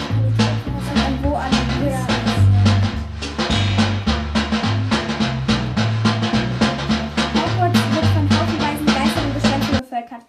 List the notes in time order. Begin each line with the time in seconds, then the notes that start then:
0.10 A1, brush sweep, kick
0.39 snare, hi-hat pedal
0.67 B1, brush sweep, kick
0.94 C#2, snare, hi-hat pedal
1.23 D2, brush sweep, kick
1.51 C2, snare, hi-hat pedal
1.69 snare
1.80 B1, brush sweep, kick
2.08 A1, snare, hi-hat pedal
2.26 snare
2.37 G1, brush sweep, kick
2.65 snare, hi-hat pedal
2.82 snare
2.93 D2, brush sweep, kick
3.22 hi-hat pedal
3.38 snare
3.50 G1, brush sweep, kick, snare, crash
3.78 kick, snare, hi-hat pedal
4.06 D2, brush sweep, kick, snare
4.35 kick, snare, hi-hat pedal
4.52 snare
4.63 G#1, brush sweep, kick, snare
4.91 D2, kick, snare, hi-hat pedal
5.08 snare
5.19 C2, brush sweep, kick, snare
5.48 B1, kick, snare, hi-hat pedal
5.76 A1, brush sweep, kick, snare
6.05 kick, snare, hi-hat pedal
6.22 snare
6.33 B1, brush sweep, kick, snare
6.61 C#2, kick, snare, hi-hat pedal
6.78 snare
6.89 D2, brush sweep, kick, snare
7.17 kick, snare, hi-hat pedal
7.34 snare
7.45 A1, brush sweep, kick, snare
7.74 kick, snare, hi-hat pedal
7.91 snare
8.02 G1, brush sweep, kick, snare
8.30 kick, snare, hi-hat pedal
8.47 snare
8.59 D2, brush sweep, kick, snare
8.87 kick, snare, hi-hat pedal
9.04 snare
9.15 A1, brush sweep, kick, snare
9.44 kick, snare, hi-hat pedal
9.61 snare
9.72 E1, brush sweep, kick, snare